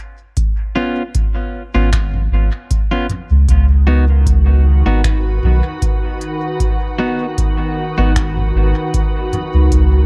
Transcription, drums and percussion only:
0.37 kick, closed hi-hat
1.15 kick, closed hi-hat
1.93 finger snap, kick, closed hi-hat
2.14 mid tom
2.71 kick, closed hi-hat
3.10 closed hi-hat, mid tom
3.49 kick, closed hi-hat
4.26 kick, closed hi-hat
5.04 finger snap, kick, closed hi-hat
5.43 mid tom
5.82 kick, closed hi-hat
6.21 closed hi-hat
6.60 kick, closed hi-hat
7.38 kick, closed hi-hat
8.16 finger snap, kick, closed hi-hat
8.37 mid tom
8.94 kick, closed hi-hat
9.33 closed hi-hat, mid tom
9.72 kick, closed hi-hat

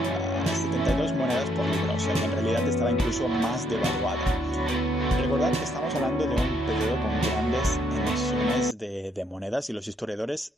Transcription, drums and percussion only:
0.04 closed hi-hat
0.46 snare, closed hi-hat
0.88 kick, closed hi-hat
1.30 closed hi-hat
1.73 closed hi-hat
2.15 snare, closed hi-hat
2.57 closed hi-hat
3.00 kick, closed hi-hat
3.42 closed hi-hat
3.84 snare, closed hi-hat
4.26 kick, closed hi-hat
4.68 closed hi-hat
5.11 kick, closed hi-hat
5.53 snare, closed hi-hat
5.95 closed hi-hat
6.37 kick, closed hi-hat
6.80 closed hi-hat
7.22 snare, closed hi-hat
7.65 kick, closed hi-hat
8.06 closed hi-hat
8.50 closed hi-hat

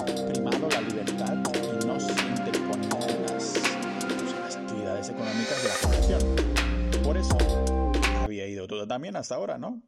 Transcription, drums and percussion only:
0.08 snare, tambourine
0.16 tambourine
0.35 closed hi-hat
0.53 snare
0.71 clap, closed hi-hat
0.90 closed hi-hat
1.08 snare, closed hi-hat
1.18 tambourine
1.27 closed hi-hat
1.45 kick, closed hi-hat
1.55 snare, tambourine
1.63 tambourine
1.81 closed hi-hat
2.10 snare
2.18 clap, closed hi-hat
2.36 closed hi-hat
2.55 snare, closed hi-hat
2.73 closed hi-hat
2.83 tambourine
2.91 kick, closed hi-hat
3.01 tambourine
3.09 snare, tambourine
3.28 closed hi-hat
3.56 snare
3.64 clap, closed hi-hat
3.83 closed hi-hat
4.01 closed hi-hat
4.11 snare, tambourine
4.19 closed hi-hat
5.57 cross-stick
5.65 cross-stick
5.75 cross-stick
5.84 kick, closed hi-hat, crash
5.94 snare, tambourine
6.02 tambourine
6.20 closed hi-hat
6.39 snare
6.57 clap, closed hi-hat
6.93 snare, closed hi-hat
7.04 tambourine
7.30 kick, closed hi-hat
7.41 snare, tambourine
7.49 tambourine
7.67 closed hi-hat
7.95 snare
8.03 clap, closed hi-hat

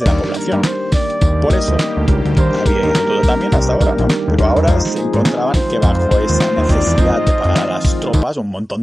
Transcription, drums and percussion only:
0.06 kick, closed hi-hat, crash, tambourine
0.24 snare
0.34 closed hi-hat, tambourine
0.52 closed hi-hat
0.63 snare, clap, closed hi-hat, tambourine
0.92 kick, snare, open hi-hat, tambourine
1.10 closed hi-hat
1.21 kick, closed hi-hat, tambourine
1.50 kick, closed hi-hat, tambourine
1.68 closed hi-hat
1.79 snare, clap, closed hi-hat, tambourine
2.08 kick, closed hi-hat
2.26 closed hi-hat
2.37 kick, closed hi-hat, tambourine
2.55 snare
2.66 kick, closed hi-hat, tambourine
2.83 closed hi-hat
2.95 snare, clap, closed hi-hat, tambourine
3.23 kick, open hi-hat, tambourine
3.41 closed hi-hat
3.52 kick, closed hi-hat, tambourine
3.81 kick, closed hi-hat, tambourine
3.98 closed hi-hat
4.09 snare, clap, closed hi-hat, tambourine
4.39 kick, closed hi-hat
4.56 closed hi-hat
4.67 kick, closed hi-hat, tambourine
4.85 snare
4.96 closed hi-hat, tambourine
5.13 closed hi-hat
5.25 snare, clap, closed hi-hat, tambourine
5.54 kick, snare, open hi-hat, tambourine
5.71 closed hi-hat
5.82 kick, closed hi-hat, tambourine
6.11 kick, closed hi-hat, tambourine
6.29 closed hi-hat
6.40 snare, clap, closed hi-hat, tambourine
6.69 kick, closed hi-hat
6.87 closed hi-hat
6.98 kick, closed hi-hat, tambourine
7.27 kick, closed hi-hat, tambourine
7.44 closed hi-hat
7.56 snare, clap, closed hi-hat, tambourine
7.85 kick, open hi-hat, tambourine
8.02 closed hi-hat
8.13 kick, closed hi-hat, tambourine

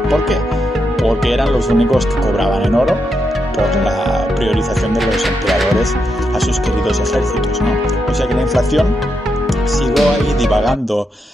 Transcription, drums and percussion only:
0.99 kick
1.23 kick
1.93 kick
2.64 kick
4.53 kick
4.77 kick, clap
5.01 clap
5.12 clap
5.24 clap
5.48 clap
5.60 clap
5.71 kick
6.42 kick
8.55 kick
8.79 kick
9.49 kick
9.96 snare
10.20 kick

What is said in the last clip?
¿Por qué? Porque eran los únicos que cobraban en oro por la priorización de los emperadores a sus queridos ejércitos, ¿no? O sea que la inflación sigo ahí divagando